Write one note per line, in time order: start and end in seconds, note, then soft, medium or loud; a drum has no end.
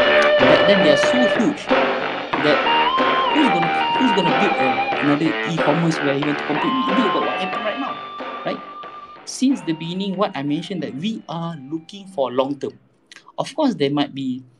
0.00 1.32 D5 loud
0.05 0.25 D2 medium
0.38 0.58 G1 medium
0.38 snare loud
0.38 open hi-hat medium
0.71 0.91 G1 medium
1.03 1.43 G1 medium
1.03 kick loud
1.03 open hi-hat medium
1.36 kick medium
1.68 1.88 G1 medium
1.68 snare loud
1.68 open hi-hat medium
2.01 2.21 G1 medium
2.33 2.53 D#2 medium
2.33 kick medium
2.33 open hi-hat soft
2.51 snare soft
2.64 2.85 D#2 medium
2.64 2.82 A#5 medium
2.82 3.30 C6 medium
2.97 3.18 D#2 medium
2.97 snare loud
2.97 open hi-hat medium
3.30 3.50 D#2 medium
3.30 3.45 A#5 medium
3.47 3.78 G5 medium
3.62 3.83 D#2 medium
3.62 kick loud
3.62 open hi-hat medium
3.81 4.27 A#5 medium
3.95 4.15 D#2 medium
3.95 kick medium
4.27 4.47 D#2 medium
4.27 4.91 G5 loud
4.27 snare loud
4.27 open hi-hat medium
4.59 4.79 C#2 medium
4.92 5.12 D2 medium
4.92 kick medium
4.92 open hi-hat soft
5.26 5.46 A2 medium
5.57 5.78 D2 medium
5.57 snare loud
5.57 open hi-hat soft
5.90 6.10 D2 medium
6.22 6.63 D2 medium
6.22 kick loud
6.22 open hi-hat medium
6.55 6.87 A5 medium
6.55 6.88 C6 medium
6.55 kick medium
6.88 7.08 D2 medium
6.88 7.19 A5 medium
6.88 7.21 C6 medium
6.88 snare loud
6.88 open hi-hat medium
7.22 7.41 F#1 medium
7.22 7.52 F#5 medium
7.22 7.54 D6 loud
7.53 7.73 G1 medium
7.53 7.85 F5 medium
7.53 7.87 D6 medium
7.53 kick loud
7.53 open hi-hat soft
7.86 8.06 G1 medium
7.86 9.14 D6 medium
8.18 8.39 G1 loud
8.18 snare loud
8.18 open hi-hat medium
8.50 8.70 G1 medium
8.83 9.03 G1 medium
8.83 kick loud
8.83 open hi-hat medium
9.16 9.36 G1 medium
9.16 kick medium
9.49 9.70 G1 medium
9.49 10.46 A#5 loud
9.49 snare loud
9.49 open hi-hat medium
9.83 10.03 G1 medium
10.13 10.34 G1 loud
10.13 kick loud
10.13 open hi-hat medium
10.47 10.67 D2 medium
10.47 10.64 G5 medium
10.65 10.96 F5 medium
10.78 10.99 G1 loud
10.78 snare loud
10.78 open hi-hat medium
10.96 11.28 D5 medium
11.12 11.32 G1 medium
11.29 11.45 F5 medium
11.44 11.85 G1 medium
11.44 kick loud
11.44 open hi-hat medium
11.48 12.74 G5 loud
11.77 kick medium
12.09 12.29 G1 medium
12.09 snare loud
12.09 open hi-hat medium
12.42 12.62 G1 medium
12.42 snare medium
12.61 snare medium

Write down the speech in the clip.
And back then they are so huge that who's gonna who's gonna build a, another e-commerce where you want to compete with eBay? But what happened right now, right? since the beginning, what I mentioned that we are looking for long term. Of course, there might be